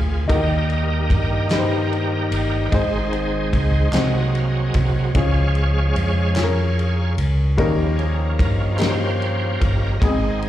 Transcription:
0.00 0.26 D2 medium
0.00 0.26 A#2 medium
0.00 0.12 G#3 medium
0.00 0.12 C4 medium
0.00 0.12 D4 medium
0.00 0.12 F4 medium
0.00 0.25 F4 medium
0.00 0.25 G#4 medium
0.00 0.16 A#4 medium
0.28 1.07 D#2 loud
0.28 2.68 D#3 soft
0.28 1.47 D#3 medium
0.28 2.69 G3 soft
0.28 2.69 A#3 medium
0.28 1.33 D#4 medium
0.28 0.36 F#4 medium
0.28 1.47 G4 medium
0.28 1.33 A#4 medium
0.28 1.48 A#4 medium
0.28 1.55 D#5 medium
0.28 kick loud
0.28 ride medium
0.35 1.36 G4 medium
0.70 ride soft
1.10 2.28 G2 medium
1.10 kick loud
1.10 ride medium
1.49 2.68 D#4 medium
1.49 2.55 D#4 medium
1.49 2.68 G4 medium
1.49 2.55 G4 medium
1.49 2.61 A#4 medium
1.49 1.58 B4 medium
1.49 snare loud
1.49 clap medium
1.49 ride medium
1.59 2.59 C5 medium
1.93 ride soft
2.31 2.69 G1 medium
2.31 ride medium
2.66 3.89 D#3 soft
2.66 3.89 G#3 soft
2.66 3.89 C4 medium
2.66 3.89 D#4 medium
2.66 2.73 B4 medium
2.71 3.49 G#1 loud
2.71 3.91 G#2 medium
2.71 3.76 D#4 medium
2.71 3.90 G#4 medium
2.71 3.77 G#4 medium
2.71 3.97 C5 medium
2.71 3.77 C5 medium
2.71 kick loud
2.71 ride medium
3.13 ride soft
3.53 3.91 C#2 loud
3.53 kick loud
3.53 ride medium
3.92 4.70 C2 medium
3.92 5.12 C3 medium
3.92 5.11 F#3 medium
3.92 4.97 G#3 medium
3.92 5.12 A#3 medium
3.92 4.98 C4 medium
3.92 5.13 C4 medium
3.92 4.98 D#4 medium
3.92 4.98 F#4 medium
3.92 5.12 F#4 medium
3.92 5.12 G#4 medium
3.92 4.98 C5 medium
3.92 snare loud
3.92 clap loud
3.92 ride medium
3.96 4.37 D#5 medium
4.35 4.48 F5 medium
4.35 ride soft
4.48 4.57 D#5 medium
4.57 4.66 C#5 medium
4.67 4.76 D#5 medium
4.74 5.12 C2 medium
4.74 kick loud
4.74 ride medium
5.14 5.92 C#2 loud
5.14 6.33 C#3 medium
5.14 6.34 F3 medium
5.14 6.34 G#3 soft
5.14 6.19 C#4 medium
5.14 6.34 C#4 medium
5.14 6.19 F4 medium
5.14 6.20 G#4 medium
5.14 7.16 G#4 medium
5.14 7.15 C#5 medium
5.14 7.15 F5 medium
5.14 kick loud
5.14 ride medium
5.55 ride soft
5.96 7.14 F2 medium
5.96 ride medium
6.36 7.40 C#4 medium
6.36 7.40 F4 medium
6.36 6.44 G#4 medium
6.36 snare loud
6.36 clap loud
6.36 ride medium
6.44 7.44 A#4 medium
6.79 ride soft
7.17 7.55 C#2 medium
7.17 ride medium
7.57 8.36 D#2 loud
7.57 8.76 D#3 medium
7.57 9.97 F3 medium
7.57 8.62 G3 medium
7.57 8.62 A#3 medium
7.57 9.97 A#3 soft
7.57 8.62 C#4 medium
7.57 9.97 C#4 medium
7.57 8.62 D#4 medium
7.57 8.62 A#4 loud
7.57 kick loud
7.57 ride medium
7.96 8.15 G#4 medium
7.96 ride soft
8.38 9.57 G2 medium
8.38 8.56 A#4 medium
8.38 kick loud
8.38 ride medium
8.77 9.83 G3 medium
8.77 9.83 A#3 medium
8.77 9.83 C#4 medium
8.77 9.83 D#4 medium
8.77 9.97 G4 medium
8.77 9.84 A#4 medium
8.77 9.62 C5 loud
8.77 clap medium
8.81 snare loud
8.81 ride medium
9.22 ride soft
9.59 9.98 G1 medium
9.59 10.02 A#4 medium
9.59 kick medium
9.59 ride medium
10.00 10.48 G#1 loud
10.00 10.48 G#2 medium
10.00 10.48 D#3 soft
10.00 10.48 G#3 soft
10.00 10.08 B3 medium
10.00 10.48 C4 medium
10.00 10.48 D#4 medium
10.00 10.48 G#4 medium
10.00 kick loud
10.00 ride medium
10.08 10.48 C4 medium
10.42 ride soft

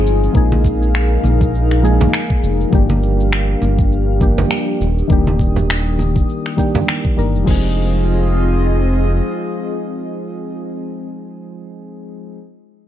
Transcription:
0.00 0.29 G1 loud
0.00 0.33 F3 medium
0.00 0.34 G#3 medium
0.00 0.32 C4 medium
0.00 0.36 C4 medium
0.00 0.36 D#4 medium
0.00 0.32 F4 medium
0.00 0.37 G#4 medium
0.00 2.68 G#4 medium
0.00 0.32 D#5 medium
0.07 shaker medium
0.23 shaker soft
0.33 1.18 A#1 loud
0.33 1.79 F3 medium
0.33 1.80 G#3 medium
0.33 1.80 A#3 medium
0.33 2.70 D#4 medium
0.33 1.81 D#4 medium
0.33 7.44 A#4 medium
0.33 2.71 F5 medium
0.33 kick loud
0.33 shaker soft
0.37 1.81 G#4 medium
0.52 high conga medium
0.65 kick medium
0.65 shaker medium
0.83 shaker soft
0.95 finger snap medium
0.95 shaker soft
1.24 2.07 A#1 medium
1.24 high conga medium
1.24 shaker medium
1.41 kick loud
1.41 shaker soft
1.55 shaker soft
1.71 finger snap soft
1.83 1.95 F3 medium
1.83 1.96 G#3 medium
1.83 1.96 A#3 medium
1.83 1.96 D#4 medium
1.83 1.97 G#4 medium
1.83 shaker medium
2.01 high conga medium
2.01 low conga medium
2.01 shaker soft
2.13 finger snap loud
2.13 shaker soft
2.30 kick loud
2.43 2.65 F1 medium
2.43 shaker medium
2.61 shaker soft
2.70 3.56 G1 loud
2.70 4.17 F3 medium
2.70 4.17 G3 medium
2.70 4.18 A#3 medium
2.70 7.44 D4 medium
2.70 4.18 D4 medium
2.70 7.44 G4 medium
2.70 4.78 F5 medium
2.70 kick loud
2.70 shaker soft
2.75 4.19 G4 medium
2.90 high conga medium
3.03 shaker medium
3.21 shaker soft
3.33 finger snap medium
3.33 shaker soft
3.62 4.45 G1 loud
3.62 high conga medium
3.62 shaker medium
3.79 kick loud
3.79 shaker soft
3.92 shaker soft
4.20 4.33 F3 medium
4.20 4.33 G3 medium
4.20 4.34 A#3 medium
4.20 4.34 D4 medium
4.20 4.34 G4 medium
4.20 kick medium
4.20 shaker medium
4.38 high conga medium
4.38 low conga medium
4.38 shaker soft
4.51 finger snap medium
4.51 shaker soft
4.80 5.03 D#1 medium
4.80 7.45 D#6 medium
4.80 shaker medium
4.99 shaker soft
5.08 6.23 D#1 medium
5.08 6.54 D#3 medium
5.08 6.55 G3 medium
5.08 6.55 A#3 medium
5.08 6.56 D4 medium
5.08 kick loud
5.08 shaker soft
5.12 6.56 G4 medium
5.27 high conga medium
5.39 kick medium
5.39 shaker medium
5.56 low conga medium
5.56 shaker soft
5.70 finger snap medium
5.70 shaker soft
5.99 high conga medium
5.99 shaker medium
6.16 kick medium
6.16 shaker soft
6.30 shaker soft
6.46 finger snap soft
6.57 7.14 D#3 medium
6.57 7.14 G3 medium
6.57 7.14 A#3 medium
6.57 7.15 D4 medium
6.57 7.15 G4 medium
6.57 kick soft
6.57 shaker medium
6.75 high conga medium
6.75 low conga medium
6.75 shaker soft
6.88 finger snap medium
6.88 shaker soft
7.05 kick medium
7.17 7.37 G1 medium
7.17 7.44 D#3 medium
7.17 7.44 G3 medium
7.17 7.44 A#3 medium
7.17 7.44 D4 medium
7.17 7.45 A#4 medium
7.17 shaker medium
7.35 7.44 F1 medium
7.35 shaker soft
7.44 9.22 F1 medium
7.44 10.61 F3 medium
7.44 10.63 G#3 medium
7.44 10.61 C4 medium
7.44 10.64 C4 medium
7.44 10.61 F4 medium
7.44 10.61 G#4 medium
7.44 10.61 D#5 medium
7.44 kick medium
7.44 crash medium
7.49 10.66 D#4 medium
7.49 10.68 G#4 medium

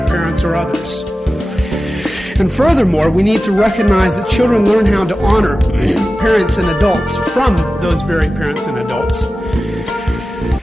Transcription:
0.00 0.10 C5 medium
0.00 0.10 F5 medium
0.07 0.63 D2 medium
0.07 0.56 F#3 medium
0.07 0.56 A3 soft
0.07 0.56 C4 medium
0.07 0.32 D5 loud
0.07 kick loud
0.07 closed hi-hat medium
0.32 0.51 C5 medium
0.38 kick medium
0.38 closed hi-hat medium
0.53 1.14 A4 medium
0.74 snare loud
0.74 closed hi-hat medium
1.07 muted fretless electric bass stroke soft
1.07 closed hi-hat medium
1.27 1.37 D#2 medium
1.27 kick medium
1.39 1.68 F#3 soft
1.39 1.68 A3 soft
1.39 1.69 C4 medium
1.39 muted clean electric guitar stroke soft
1.39 closed hi-hat medium
1.58 muted fretless electric bass stroke soft
1.58 kick medium
1.71 1.99 D2 medium
1.71 1.94 F#3 medium
1.71 1.94 C4 medium
1.71 1.94 D4 medium
1.71 1.95 A4 medium
1.71 closed hi-hat medium
2.04 snare loud
2.04 closed hi-hat medium
2.36 2.64 F#1 medium
2.36 kick loud
2.36 closed hi-hat medium
2.58 2.69 F#3 medium
2.58 2.69 C4 medium
2.58 2.69 D4 medium
2.58 2.68 A4 medium
2.69 3.24 G1 medium
2.69 kick loud
2.69 closed hi-hat medium
3.03 3.49 F3 medium
3.03 3.49 A3 soft
3.03 3.50 A#3 medium
3.03 3.50 C4 medium
3.03 closed hi-hat medium
3.35 3.58 C5 medium
3.35 snare loud
3.35 closed hi-hat medium
3.57 3.77 F5 loud
3.68 closed hi-hat medium
3.79 3.88 D5 loud
3.88 kick medium
4.00 4.23 A#4 medium
4.00 muted clean electric guitar stroke soft
4.00 kick medium
4.00 closed hi-hat medium
4.22 4.44 A4 medium
4.32 4.60 A1 medium
4.32 4.62 F3 soft
4.32 4.62 A3 soft
4.32 4.55 A#3 medium
4.32 4.62 A#3 soft
4.32 4.56 C4 medium
4.32 4.63 C4 soft
4.32 4.56 F4 medium
4.32 4.56 A4 loud
4.32 kick medium
4.32 closed hi-hat medium
4.44 5.05 C5 medium
4.65 muted fretless electric bass stroke soft
4.65 snare medium
4.65 closed hi-hat medium
4.86 4.96 A#1 medium
4.86 kick medium
4.99 open hi-hat soft
5.20 5.29 F1 medium
5.20 5.30 A#3 soft
5.20 5.30 C4 medium
5.20 5.30 F4 medium
5.20 5.29 A4 medium
5.30 5.85 G1 loud
5.30 7.87 F3 medium
5.30 7.88 A#3 medium
5.30 7.28 C4 medium
5.30 5.97 A4 medium
5.30 kick loud
5.30 closed hi-hat medium
5.61 kick loud
5.61 closed hi-hat medium
5.96 6.17 A4 medium
5.96 snare loud
5.96 closed hi-hat medium
6.20 6.41 D5 loud
6.29 muted fretless electric bass stroke medium
6.29 closed hi-hat medium
6.41 6.62 A#4 medium
6.49 6.59 A1 medium
6.49 kick medium
6.61 6.83 D5 loud
6.61 muted clean electric guitar stroke soft
6.61 closed hi-hat medium
6.81 7.06 D5 loud
6.81 muted fretless electric bass stroke soft
6.81 kick medium
6.94 7.21 F1 medium
6.94 7.16 A#3 medium
6.94 7.17 C4 loud
6.94 7.17 F4 loud
6.94 7.17 A4 loud
6.94 closed hi-hat medium
7.06 7.66 A#4 medium
7.21 7.26 D5 medium
7.25 7.89 C4 medium
7.25 7.93 C5 loud
7.25 snare loud
7.25 closed hi-hat medium
7.47 kick medium
7.58 7.85 F1 medium
7.58 kick loud
7.58 closed hi-hat medium
7.81 7.91 A#3 medium
7.81 7.91 C4 medium
7.81 7.91 F4 medium
7.81 7.90 A4 medium
7.91 8.46 G1 medium
7.91 8.49 G3 medium
7.91 8.53 G4 medium
7.91 kick medium
7.91 closed hi-hat medium
8.22 8.71 F3 soft
8.22 8.57 A3 soft
8.22 kick medium
8.22 closed hi-hat medium
8.26 8.72 A#3 soft
8.26 8.72 C4 medium
8.45 closed hi-hat soft
8.52 8.57 A#4 medium
8.56 8.83 A3 medium
8.56 8.83 A4 medium
8.56 cross-stick medium
8.56 closed hi-hat medium
8.84 8.89 A4 medium
8.89 9.23 A#3 medium
8.89 9.86 A#4 medium
8.89 closed hi-hat medium
9.10 kick medium
9.21 9.52 F3 soft
9.21 9.52 A#3 soft
9.21 9.52 C4 soft
9.21 9.52 A4 soft
9.21 muted clean electric guitar stroke soft
9.21 kick medium
9.21 closed hi-hat medium
9.53 9.81 A1 medium
9.53 9.77 A#3 medium
9.53 9.78 C4 medium
9.53 kick medium
9.53 closed hi-hat medium
9.57 9.78 F4 medium
9.57 9.78 A4 medium
9.86 10.49 A#3 medium
9.86 10.54 A#4 medium
9.86 muted fretless electric bass stroke soft
9.86 cross-stick medium
9.86 closed hi-hat medium
10.08 10.18 A#1 medium
10.08 kick medium
10.20 open hi-hat soft
10.41 10.52 A#1 medium
10.41 10.52 A#3 soft
10.41 10.52 C4 soft
10.41 10.52 F4 soft
10.41 10.51 A4 medium
10.52 10.58 C2 medium
10.52 10.58 D#3 medium
10.52 10.58 G3 medium
10.52 10.58 A#3 soft
10.52 10.58 D4 medium
10.52 10.58 G4 medium
10.52 kick medium
10.52 closed hi-hat medium

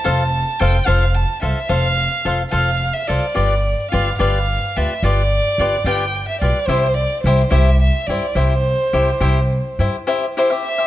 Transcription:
0.00 0.61 A5 medium
0.04 0.42 F1 medium
0.04 0.22 F4 medium
0.04 0.23 A4 medium
0.04 0.23 C5 medium
0.04 0.23 F5 medium
0.59 0.78 F1 medium
0.59 0.76 F4 medium
0.59 0.76 A4 medium
0.59 0.76 C5 medium
0.59 0.77 F5 medium
0.59 0.87 G5 medium
0.86 1.23 F1 medium
0.86 1.04 F4 medium
0.86 1.04 A4 medium
0.86 1.05 C5 medium
0.86 1.16 F5 medium
0.86 1.04 F5 medium
1.15 1.42 A5 medium
1.41 1.51 C2 medium
1.41 1.58 F4 medium
1.41 1.58 A4 medium
1.41 1.59 C5 medium
1.41 1.70 E5 medium
1.41 1.59 F5 medium
1.69 2.06 F1 medium
1.69 1.87 F4 medium
1.69 1.87 A4 medium
1.69 1.87 C5 medium
1.69 2.32 F5 medium
1.69 1.87 F5 medium
2.25 2.43 F1 medium
2.25 2.41 F4 medium
2.25 2.41 A4 medium
2.25 2.42 C5 medium
2.25 2.42 F5 medium
2.51 2.89 F1 medium
2.51 2.70 F4 medium
2.51 2.70 A4 medium
2.51 2.70 C5 medium
2.51 2.95 F5 medium
2.51 2.70 F5 medium
2.94 3.09 E5 medium
3.08 3.18 C2 medium
3.08 3.25 F4 soft
3.08 3.25 A4 soft
3.08 3.25 C5 medium
3.08 3.91 D5 medium
3.08 3.25 F5 medium
3.35 3.74 G1 medium
3.35 3.53 F4 medium
3.35 3.54 G4 medium
3.35 3.54 B4 medium
3.35 3.54 D5 medium
3.91 4.11 G1 medium
3.91 4.09 F4 medium
3.91 4.09 G4 medium
3.91 4.09 B4 medium
3.91 4.10 D5 medium
3.91 4.17 F5 medium
4.19 4.57 G1 medium
4.19 4.37 F4 medium
4.19 4.37 G4 medium
4.19 4.38 B4 medium
4.19 4.38 D5 medium
4.19 4.78 F5 medium
4.76 4.85 D2 medium
4.76 4.92 F4 medium
4.76 4.92 G4 soft
4.76 4.93 B4 medium
4.76 4.93 D5 medium
4.76 5.05 E5 medium
5.03 5.39 G1 medium
5.03 5.21 F4 medium
5.03 5.22 G4 medium
5.03 5.22 B4 medium
5.03 5.88 D5 medium
5.03 5.22 D5 medium
5.58 5.76 G1 medium
5.58 5.75 F4 medium
5.58 5.76 G4 medium
5.58 5.76 B4 medium
5.58 5.76 D5 medium
5.84 6.21 G1 medium
5.84 6.04 F4 medium
5.84 6.04 G4 medium
5.84 6.04 B4 medium
5.84 6.04 D5 medium
5.84 6.28 G5 medium
6.28 6.40 E5 medium
6.41 6.50 B1 medium
6.41 6.58 F4 medium
6.41 6.58 G4 soft
6.41 6.58 B4 soft
6.41 6.68 D5 medium
6.41 6.59 D5 medium
6.67 7.05 C2 medium
6.67 6.86 E4 medium
6.67 6.87 G4 medium
6.67 6.96 C5 loud
6.67 6.87 C5 medium
6.67 6.87 E5 medium
6.97 7.22 D5 medium
7.23 7.42 C2 medium
7.23 7.41 E4 medium
7.23 7.42 G4 medium
7.23 7.52 C5 medium
7.23 7.42 C5 medium
7.23 7.42 E5 medium
7.51 7.88 C2 loud
7.51 7.69 E4 medium
7.51 7.69 G4 medium
7.51 7.70 C5 medium
7.51 7.81 E5 medium
7.51 7.70 E5 medium
7.81 8.09 E5 medium
8.07 8.17 G2 medium
8.07 8.25 E4 medium
8.07 8.25 G4 medium
8.07 8.26 C5 medium
8.07 8.37 D5 medium
8.07 8.25 E5 medium
8.35 8.73 C2 medium
8.35 8.53 E4 medium
8.35 8.54 G4 medium
8.35 9.79 C5 medium
8.35 8.54 C5 medium
8.35 8.54 E5 medium
8.93 9.11 C2 medium
8.93 9.09 E4 medium
8.93 9.10 G4 medium
8.93 9.10 C5 medium
8.93 9.10 E5 medium
9.20 9.58 C2 medium
9.20 9.39 E4 medium
9.20 9.39 G4 medium
9.20 9.39 C5 loud
9.20 9.39 E5 medium
9.79 9.88 G2 medium
9.79 9.95 E4 medium
9.79 9.96 G4 soft
9.79 9.96 C5 medium
9.79 9.96 E5 medium
10.07 10.25 E4 medium
10.07 10.25 G4 medium
10.07 10.25 C5 medium
10.07 10.26 E5 medium
10.37 10.50 E4 medium
10.37 10.51 G4 medium
10.37 10.50 C5 medium
10.37 10.49 E5 medium
10.50 10.68 G4 soft
10.50 10.67 C5 soft
10.50 10.67 E5 soft
10.65 10.87 E5 medium
10.78 10.87 G4 soft
10.78 10.87 C5 soft
10.78 10.87 E5 medium

